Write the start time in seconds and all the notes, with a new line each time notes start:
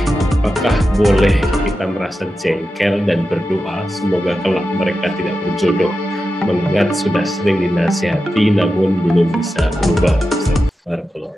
Already playing: G1 F3 C4 D#4 F4 A4 D#5
0.06 D4, mid tom, shaker
0.20 G1, low bongo, high conga, shaker
0.31 D4, kick, shaker
0.45 high conga, shaker
0.55 C4 D#4 F4 A4 D#5, cross-stick, high bongo, high conga, low conga, shaker
0.69 D1, mid tom, high bongo, high conga, shaker
0.80 kick, shaker
0.94 shaker
1.05 G1 G3 C4 D#4 F4 A4 D#5, shaker
1.18 cross-stick, low bongo, low conga, shaker
1.29 D3, kick, shaker
1.43 D1 F4, kick, cross-stick, shaker
1.53 C4 D4 D#4 F4 A4 F5, cross-stick, low conga, shaker
1.68 high bongo, shaker
1.78 G3 D4 A4
5.68 D4
6.41 G3
6.66 D3
6.80 F4
6.90 D4
7.15 D4
7.88 G3
8.12 D3
8.26 F4
8.37 D4
8.61 D4
9.10 F3
9.34 A#3
9.58 G1 G3 D4 A4, kick, cross-stick, closed hi-hat, shaker
9.72 closed hi-hat, low bongo, shaker
9.83 G3, mid tom, open hi-hat, high bongo, shaker
9.97 G1, cross-stick, closed hi-hat, low bongo, shaker
10.07 D3, kick, closed hi-hat, shaker
10.21 F4, closed hi-hat, shaker
10.31 D4, cross-stick, open hi-hat, high bongo, low bongo, shaker
10.45 D1, closed hi-hat, mid tom, shaker
10.55 D4, kick, closed hi-hat, low bongo, shaker